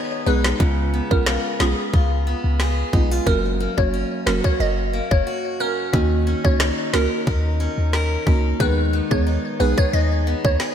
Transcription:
Already playing: steel-string acoustic guitar D#3 B3 D#4 G#4
0.26 808-style bass B1, marimba G#3 B3 D#4 G#4, steel-string acoustic guitar D#4, synth pluck B4
0.44 cross-stick, snare
0.60 808-style bass C#2, steel-string acoustic guitar C#3, marimba G#3 B3 C#4 F4, kick
0.94 steel-string acoustic guitar B3
1.11 808-style bass B1, marimba G#3 B3 C#4 F4, synth pluck A#4, kick
1.26 steel-string acoustic guitar F4, cross-stick, snare
1.60 808-style bass B1, marimba G#3 B3 C#4 F4, synth pluck G#4, steel-string acoustic guitar G#4, cross-stick, snare
1.93 808-style bass C#2, steel-string acoustic guitar F4, kick
2.27 steel-string acoustic guitar B3
2.44 808-style bass C#2
2.60 steel-string acoustic guitar G#4, snare
2.93 808-style bass B1, marimba G#3 B3 C#4 F4, steel-string acoustic guitar D#4, kick
3.11 steel-string acoustic guitar F4
3.26 808-style bass F#1, steel-string acoustic guitar F#2, marimba F#3 A#3 C#4 F#4, synth pluck A#4, kick
3.60 steel-string acoustic guitar A#3
3.77 808-style bass F#1, marimba F#3 A#3 C#4 F#4, synth pluck C#5, kick
3.94 steel-string acoustic guitar C#4
4.26 808-style bass F1, marimba F#3 A#3 C#4 F#4, steel-string acoustic guitar F#4, synth pluck A#4, cross-stick, snare
4.44 synth pluck C#5, kick
4.60 808-style bass F#1, steel-string acoustic guitar C#4, synth pluck D#5
4.93 steel-string acoustic guitar A#3
5.11 808-style bass F#1, synth pluck C#5, kick
5.27 steel-string acoustic guitar F#4
5.60 steel-string acoustic guitar C#4, synth pluck A#4
5.93 808-style bass D#2, steel-string acoustic guitar D#3, marimba A#3 C#4 D#4 F#4, kick
6.27 steel-string acoustic guitar C#4
6.44 808-style bass C#2, marimba A#3 C#4 D#4 F#4, synth pluck C#5, kick
6.60 steel-string acoustic guitar D#4, cross-stick, snare
6.93 808-style bass C#2, marimba A#3 C#4 D#4 F#4, steel-string acoustic guitar A#4, synth pluck A#4, cross-stick, snare
7.27 808-style bass D#2, steel-string acoustic guitar D#4, kick
7.60 steel-string acoustic guitar C#4
7.78 808-style bass D#2
7.93 steel-string acoustic guitar A#4, snare
8.27 808-style bass C#2, marimba A#3 C#4 D#4 F#4, steel-string acoustic guitar D#4, kick
8.60 808-style bass D#2, steel-string acoustic guitar D#3, marimba G#3 B3 D#4 G#4, synth pluck B4, kick
8.93 steel-string acoustic guitar B3
9.11 808-style bass D#2, marimba G#3 B3 D#4 G#4, synth pluck C#5, kick
9.27 steel-string acoustic guitar D#4
9.60 808-style bass B1, marimba G#3 B3 D#4 G#4, steel-string acoustic guitar G#4, synth pluck B4
9.78 synth pluck C#5, kick
9.93 808-style bass D#2, steel-string acoustic guitar D#4, synth pluck D#5
10.27 steel-string acoustic guitar B3
10.45 808-style bass D#2, synth pluck C#5, kick
10.60 steel-string acoustic guitar G#4, snare

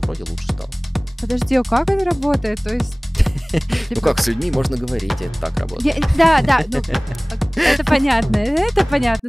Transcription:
0.03 kick, closed hi-hat
0.15 closed hi-hat
0.26 sub bass F1, open hi-hat
0.38 sub bass F1, closed hi-hat
0.49 kick, closed hi-hat
0.61 closed hi-hat
0.72 sub bass F1, open hi-hat
0.84 sub bass F1, closed hi-hat
0.95 kick, closed hi-hat
1.07 closed hi-hat
1.18 sub bass F1, open hi-hat
1.30 sub bass F1, closed hi-hat
1.42 kick, closed hi-hat
1.53 closed hi-hat
1.65 sub bass F1, open hi-hat
1.76 sub bass F1, closed hi-hat
1.88 kick, closed hi-hat
1.99 closed hi-hat
2.11 sub bass F1, kick, open hi-hat
2.22 sub bass F1, closed hi-hat
2.34 kick, closed hi-hat
2.46 closed hi-hat
2.57 sub bass F1, open hi-hat
2.68 sub bass F1, closed hi-hat
2.80 kick, closed hi-hat
2.92 closed hi-hat
3.03 sub bass F1, open hi-hat
3.15 sub bass F1, closed hi-hat
3.26 kick, closed hi-hat
3.38 closed hi-hat
3.49 sub bass F1, open hi-hat
3.61 sub bass F1, closed hi-hat
3.72 kick, closed hi-hat
3.84 closed hi-hat
3.95 sub bass F1, open hi-hat
4.07 sub bass F1, closed hi-hat
4.18 kick, clap, closed hi-hat
4.30 closed hi-hat
4.41 sub bass F1, open hi-hat
4.53 sub bass F1, closed hi-hat, mid tom
4.65 kick, closed hi-hat
4.76 closed hi-hat
4.88 sub bass F1, open hi-hat
4.99 sub bass F1, closed hi-hat
5.11 kick, clap, closed hi-hat
5.23 closed hi-hat, mid tom
5.34 sub bass F1, open hi-hat
5.45 sub bass F1, closed hi-hat
5.57 kick, closed hi-hat
5.69 closed hi-hat
5.80 sub bass F1, open hi-hat
5.91 sub bass F1, closed hi-hat
6.03 kick, clap, closed hi-hat
6.15 closed hi-hat
6.26 sub bass F1, open hi-hat
6.38 sub bass F1, closed hi-hat, mid tom
6.49 kick, closed hi-hat
6.61 closed hi-hat
6.72 sub bass F1, open hi-hat
6.84 sub bass F1, closed hi-hat
6.95 kick, clap, closed hi-hat
7.07 closed hi-hat, mid tom
7.18 sub bass F1, open hi-hat
7.30 sub bass F1, closed hi-hat
7.41 kick, closed hi-hat
7.53 closed hi-hat
7.64 sub bass F1, open hi-hat
7.76 sub bass F1, closed hi-hat
7.88 kick, clap, closed hi-hat
7.99 closed hi-hat
8.11 sub bass F1, open hi-hat
8.22 sub bass F1, closed hi-hat, mid tom
8.34 kick, closed hi-hat
8.45 closed hi-hat
8.57 sub bass F1, open hi-hat
8.69 sub bass F1, closed hi-hat
8.80 kick, clap, closed hi-hat
8.92 closed hi-hat, mid tom
9.03 sub bass F1, open hi-hat
9.15 sub bass F1, closed hi-hat

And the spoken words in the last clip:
вроде лучше стал. Подожди, а как это работает? То есть... Ну как, с людьми можно говорить, это так работает. Да, да, ну, это понятно, это понятно,